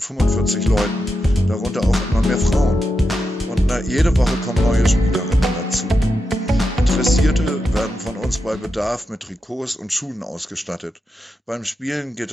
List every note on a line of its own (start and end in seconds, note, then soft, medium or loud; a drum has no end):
0.20 0.43 F#1 loud
0.20 2.20 F#3 medium
0.20 2.20 A3 medium
0.20 2.21 E4 medium
0.20 2.21 G#4 medium
0.20 kick loud
0.20 closed hi-hat medium
0.49 closed hi-hat medium
0.66 0.76 A1 medium
0.66 kick medium
0.66 closed hi-hat medium
0.78 snare loud
0.78 clap medium
0.78 closed hi-hat medium
1.07 muted fingered electric bass stroke soft
1.07 closed hi-hat medium
1.24 1.34 F#1 medium
1.24 kick loud
1.24 closed hi-hat soft
1.36 1.51 F#2 medium
1.36 closed hi-hat medium
1.65 muted fingered electric bass stroke soft
1.65 closed hi-hat medium
1.82 1.92 F#2 medium
1.82 kick loud
1.82 closed hi-hat medium
1.94 muted fingered electric bass stroke soft
1.94 snare loud
1.94 clap medium
1.94 closed hi-hat medium
2.12 2.21 F#1 medium
2.12 kick medium
2.23 2.52 F#3 medium
2.23 2.53 A3 medium
2.23 2.53 E4 medium
2.23 2.54 G#4 medium
2.23 snare medium
2.23 closed hi-hat medium
2.41 2.51 D#1 medium
2.41 closed hi-hat soft
2.52 2.76 E1 loud
2.52 4.53 F#3 medium
2.52 4.53 D4 medium
2.52 4.54 E4 medium
2.52 4.54 A4 medium
2.52 kick loud
2.52 closed hi-hat medium
2.82 closed hi-hat medium
2.99 3.09 F#1 medium
2.99 kick medium
2.99 closed hi-hat medium
3.11 snare loud
3.11 clap medium
3.11 closed hi-hat medium
3.40 muted fingered electric bass stroke soft
3.40 closed hi-hat medium
3.57 3.67 F#1 medium
3.57 kick loud
3.57 closed hi-hat soft
3.69 closed hi-hat medium
3.87 muted fingered electric bass stroke soft
3.98 4.22 B1 loud
3.98 kick loud
3.98 closed hi-hat medium
4.16 kick medium
4.16 closed hi-hat medium
4.27 snare loud
4.27 clap medium
4.27 closed hi-hat medium
4.56 4.71 A1 medium
4.56 6.86 F#3 medium
4.56 6.86 B3 medium
4.56 6.86 C#4 medium
4.56 6.87 A4 medium
4.56 kick medium
4.56 snare medium
4.56 closed hi-hat medium
4.74 4.84 G#1 medium
4.74 closed hi-hat soft
4.85 5.09 A1 loud
4.85 4.97 A3 medium
4.85 kick loud
4.85 closed hi-hat medium
5.14 5.26 F#3 medium
5.14 closed hi-hat medium
5.32 5.42 B1 medium
5.32 muted clean electric guitar stroke soft
5.32 kick medium
5.32 closed hi-hat medium
5.43 5.55 B3 medium
5.43 snare loud
5.43 clap medium
5.43 closed hi-hat medium
5.73 muted fingered electric bass stroke soft
5.73 muted clean electric guitar stroke soft
5.73 closed hi-hat medium
5.90 6.00 A1 medium
5.90 5.98 A3 medium
5.90 kick loud
5.90 closed hi-hat medium
6.02 6.17 A2 medium
6.02 muted clean electric guitar stroke soft
6.02 closed hi-hat medium
6.31 6.43 A3 medium
6.31 muted fingered electric bass stroke soft
6.31 closed hi-hat medium
6.48 6.58 A2 medium
6.48 6.57 C#4 medium
6.48 kick medium
6.48 closed hi-hat soft
6.60 muted fingered electric bass stroke soft
6.60 snare loud
6.60 clap medium
6.60 closed hi-hat medium
6.78 6.88 A1 medium
6.78 6.86 B3 medium
6.78 kick loud
6.89 9.18 F#3 medium
6.89 9.19 B3 medium
6.89 8.61 C#4 medium
6.89 8.62 E4 medium
6.89 muted clean electric guitar stroke soft
6.89 snare medium
6.89 closed hi-hat medium
7.07 7.17 G#1 medium
7.07 7.14 B3 medium
7.07 closed hi-hat soft
7.18 7.42 A1 loud
7.18 7.30 A3 medium
7.18 kick loud
7.18 closed hi-hat medium
7.48 7.59 F#3 medium
7.48 closed hi-hat medium
7.65 7.75 B1 medium
7.65 muted clean electric guitar stroke soft
7.65 kick medium
7.65 closed hi-hat medium
7.77 7.88 B3 medium
7.77 snare loud
7.77 clap medium
7.77 closed hi-hat medium
8.07 muted clean electric guitar stroke soft
8.07 muted fingered electric bass stroke soft
8.07 closed hi-hat medium
8.24 8.33 B1 medium
8.24 8.31 A3 medium
8.24 kick loud
8.24 closed hi-hat soft
8.35 muted clean electric guitar stroke soft
8.35 closed hi-hat medium
8.52 muted fingered electric bass stroke soft
8.52 snare medium
8.64 8.88 E2 loud
8.64 8.76 A3 medium
8.64 kick medium
8.64 closed hi-hat medium
8.82 8.89 C#4 medium
8.82 8.94 F#4 medium
8.82 8.94 B4 medium
8.82 kick loud
8.82 closed hi-hat medium
8.94 9.05 B3 medium
8.94 9.11 G#4 medium
8.94 9.11 C#5 medium
8.94 snare loud
8.94 clap medium
8.94 closed hi-hat medium
9.12 9.23 F#4 medium
9.12 9.23 B4 medium
9.23 9.37 C#2 medium
9.23 9.41 E4 medium
9.23 9.40 A4 medium
9.23 muted clean electric guitar stroke soft
9.23 kick medium
9.23 snare medium
9.23 closed hi-hat medium
9.40 9.48 C#4 medium
9.40 9.69 C#4 medium
9.40 9.69 F#4 medium
9.40 closed hi-hat soft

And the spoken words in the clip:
45 Leuten, darunter auch immer mehr Frauen. Und na, jede Woche kommen neue Spielerinnen dazu. Interessierte werden von uns bei Bedarf mit Trikots und Schuhen ausgestattet. Beim Spielen geht